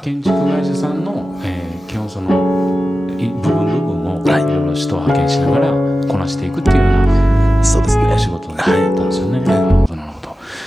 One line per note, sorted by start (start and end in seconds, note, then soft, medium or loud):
0.25 1.67 F#3 medium
0.25 1.67 C#4 medium
0.25 1.67 G#4 medium
0.25 1.68 A4 medium
0.25 1.68 E5 medium
2.28 3.33 F#3 medium
2.28 3.34 C#4 medium
2.28 3.34 G#4 medium
2.28 3.35 A4 medium
2.28 3.35 C#5 medium
3.45 4.26 E3 medium
3.45 4.24 D4 medium
3.45 4.25 F#4 medium
3.45 4.27 G#4 medium
3.45 4.26 E5 medium
4.25 4.96 D3 medium
4.25 4.97 D4 medium
4.25 4.97 F#4 medium
4.25 4.97 C5 medium
4.25 4.98 E5 medium
5.06 5.42 C#3 medium
5.06 5.42 C#4 medium
5.06 5.42 G#4 medium
5.06 5.43 B4 medium
5.06 5.43 F5 medium
5.46 6.52 C#3 medium
5.46 6.52 C#4 medium
5.46 6.53 G#4 medium
5.46 6.53 B4 medium
5.46 5.55 C5 medium
5.55 6.57 C#5 medium
6.65 7.30 F#1 medium
6.65 8.06 F#3 medium
6.65 8.07 C#4 medium
6.65 7.02 F#4 loud
6.65 8.07 G#4 medium
6.65 8.08 A4 medium
6.65 8.08 E5 medium
7.07 7.83 E4 medium
7.30 7.79 G#1 medium
7.87 8.21 A1 medium
7.87 8.22 G#4 medium
8.66 9.37 F#3 medium
8.66 9.37 C#4 medium
8.66 9.37 G#4 medium
8.66 8.87 A4 medium
8.66 9.38 A4 medium
8.66 9.38 B4 medium
9.46 9.81 F#3 medium
9.46 9.82 C#4 medium
9.46 9.82 G#4 medium
9.46 9.83 A4 medium
9.46 9.83 E5 medium
9.70 9.84 F1 medium